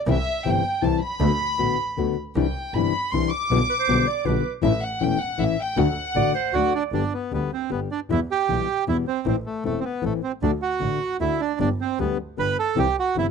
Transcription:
0.07 C2 C3 E3 G3 C4 E4 E5
0.45 G1 C3 E3 G3 C4 E4 G5
0.82 C2 C3 E3 G3 C4 E4 A5
1.03 B5
1.20 D2 D3 A3 B3 F#4
1.58 A1 D3 A3 B3 F#4
1.97 D2 D3 A3 B3 F#4
2.36 C2 C3 E3 G3 D4 E4 G5
2.74 G1 C3 E3 G3 D4 E4 B5
3.13 C2 C3 E3 G3 D4 E4 C6
3.31 D6
3.51 B1 B2 D3 G3 B3 F4
3.70 B4
3.79 C5
3.88 B1 B2 D3 G3 B3 F4
4.07 D5
4.25 B1 B2 D3 G3 B3 F4 B4
4.62 A1 E3 A3 C#4 E4 E5
4.83 F#5
5.01 E1 E3 A3 C#4 E4 G5
5.20 F#5
5.38 A1 E3 A3 C#4 E4 E5
5.60 G5
5.76 D2 D3 A3 D4 F#4 F#5
6.15 A1 D3 A3 D4 F#4 D5
6.34 C5
6.53 D2 D3 A3 D4 F#4 D5
6.75 D4
6.92 G1 D3 G3 B3 D4 G4
7.14 B3
7.31 D2 D3 G3 B3 G4
7.53 C4
7.70 G1 D3 G3 B3 G4
7.91 D4
8.09 E2 B2 E3 G3 B3 E4
8.31 G4
8.48 B1 B2 E3 G3 B3 E4
8.87 E2 B2 E3 G3 B3 E4
9.07 C4
9.25 A1 E3 A3 C4 E4
9.46 A3
9.64 E1 E3 A3 C4 E4
9.80 C4
9.85 B3
10.02 A1 E3 A3 C4 E4
10.23 C4
10.42 D2 D3 A3 D4 F#4
10.62 F#4
10.80 A1 D3 A3 D4 F#4
11.20 D2 D3 A3 D4 E4 F#4
11.41 D4
11.60 G1 D3 G3 B3 D4 G4
11.81 C4
11.99 D2 D3 G3 B3 D4 G4
12.37 G1 D3 G3 B3 D4 G4 B4
12.59 A4
12.75 C2 C3 E3 G3 C4 E4 G4
12.99 F#4
13.16 G1 C3 E3 G3 C4 E4

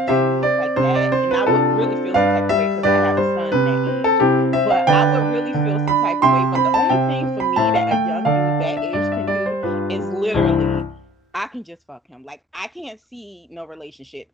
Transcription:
0.08 C3 G4 C5 E5
0.43 C4 D5
0.76 C3 C5
0.95 D5
1.12 C4 C5
1.31 B4
1.46 C3 D4 F4 A4
1.81 C4
2.14 G2 B4 D5 F5
2.49 G3 E5
2.83 G2 G4 B4 D5
3.17 G3 C5
3.52 C3 B4
3.87 C4
4.04 A4
4.20 C3 C4 E4 G4
4.53 C4 E5
4.70 F5
4.87 D3 B4 D5 G5
5.22 D4
5.54 D3
5.88 D4 B5
6.22 C3 E5 G5 C6
6.55 C4 B5
6.74 A5
6.89 C3 C5 E5 G5
7.23 C4
7.40 B5
7.56 A2 C5 E5 A5
7.75 F5
7.91 A3 G5
8.25 D3 A4 D5 F5
8.60 D4
8.77 E5
8.93 G2 D5
9.12 E5
9.27 G3 D5
9.46 C5
9.63 G2 F4 G4 B4
9.99 G3
10.34 C2 G2 E3 G3 C4 E4 C5

